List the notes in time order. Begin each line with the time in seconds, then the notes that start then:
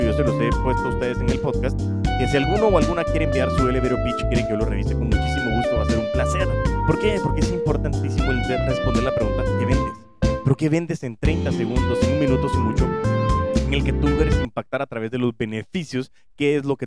Already playing: D5
0.01 D2 A3 C4 D4 F#4 C5, closed hi-hat
0.26 D3 A3 C4 D4 F#4 C5, closed hi-hat
0.51 G1 G3 A#3 D4 E4 A#4, kick, closed hi-hat
0.77 G3 A#3 D4 E4 F#4, closed hi-hat
0.90 E1
1.02 G3 A#3 D4 E4 A#4, closed hi-hat
1.16 G1
1.28 kick, snare, closed hi-hat
1.53 G1 G3 A#3 D4 E4 G4, closed hi-hat
1.78 G2 G3 A#3 D4 E4 A#4, closed hi-hat
2.05 G1 F#3 C4 D4 E4 B4 F#5, kick, closed hi-hat
2.30 F#3 C4 D4 E4 B4, closed hi-hat
2.43 B1
2.55 F#3 C4 D4 E4 B4 D5, muted fretless electric bass stroke, closed hi-hat
2.69 G1
2.81 snare, closed hi-hat
2.95 muted fretless electric bass stroke
3.06 G1 F#3 C4 D4 E4 B4, closed hi-hat
3.32 E2 F#3 C4 D4 E4 F#4 D5, closed hi-hat
3.57 A1 A3 C4 E4 G4 B4 E5, kick, closed hi-hat
3.83 A3 C4 E4 G4 D5, closed hi-hat
3.97 G1
4.08 A3 C4 E4 G4 A4, closed hi-hat
4.22 A1
4.35 kick, snare, closed hi-hat
4.60 A1 A3 C4 E4 G4 B4 A5, closed hi-hat
4.85 C#2 A3 C4 E4 G4 B4 E5, closed hi-hat
5.11 D2 A3 C4 D4 F#4 C5 F#5, kick, closed hi-hat
5.36 A3 C4 D4 F#4 C5, closed hi-hat
5.50 C2
5.62 A3 C4 D4 F#4 C5 D5, closed hi-hat
5.75 D2
5.89 snare, closed hi-hat
6.13 D2 A3 C4 D4 F#4 C5, closed hi-hat
6.39 G#1 A3 C4 D4 F#4 B4 C5, closed hi-hat
6.65 G1 G3 A#3 D4 E4 A#4, kick, closed hi-hat
6.91 G3 A#3 D4 E4 F#4, closed hi-hat
7.03 E1
7.16 G3 A#3 D4 E4 C5, muted fretless electric bass stroke, closed hi-hat
7.29 G1
7.42 kick, snare, closed hi-hat
7.67 G1 G3 A#3 D4 E4 A#4 E5, closed hi-hat
7.93 G2 G3 A#3 D4 E4 A#4 F#5, closed hi-hat
8.18 G1 F#3 C4 D4 E4 B4 F#5, kick, closed hi-hat
8.43 F#3 C4 D4 E4 C5, closed hi-hat
8.57 B1
8.69 F#3 C4 D4 E4 B4 D5, muted fretless electric bass stroke, closed hi-hat
8.83 G1
8.94 snare, closed hi-hat
9.20 G1 F#3 C4 D4 E4 G4 C5, closed hi-hat
9.46 G2 F#3 C4 D4 E4 A4 B4, closed hi-hat
9.71 C2 A3 C4 E4 C5, kick, snare
10.22 C2 A3 C4 E4 C5, kick, snare
11.25 F2 D3 G3 A3 C4 D4 F4 G4 A4, kick, crash
11.49 F3 G3 C4 D4 F4 G4, closed hi-hat
11.75 F2 G3 C4 D4 F4 B4, kick, closed hi-hat
12.01 F2 C5, snare, closed hi-hat
12.27 D2 G3 C4 D4 F4 A4 B4, closed hi-hat
12.52 F2 G3 C4 D4 F4 G4, closed hi-hat
12.78 F3 A4, kick, closed hi-hat
12.91 muted fretless electric bass stroke
13.03 A2 G3 C4 D4 F4 A4 C5, closed hi-hat
13.28 F2 G3 C4 D4 F4 A4, kick, closed hi-hat
13.55 C2, snare, closed hi-hat
13.79 G3 C4 D4 F4 A4, closed hi-hat
14.05 G3 C4 D4 F4 A4, closed hi-hat
14.19 B1
14.31 E2 E3 G3 B3 D4 E4 B4, kick, closed hi-hat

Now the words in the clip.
Yo se los he puesto a ustedes en el podcast, que si alguno o alguna quiere enviar su elevator pitch, quiere que yo lo revise con muchísimo gusto, va a ser un placer. ¿Por qué? Porque es importantísimo el de responder la pregunta, ¿qué vendes? ¿Pero qué vendes en 30 segundos, en un minuto si mucho? en el que tú logres impactar a través de los beneficios, qué es lo que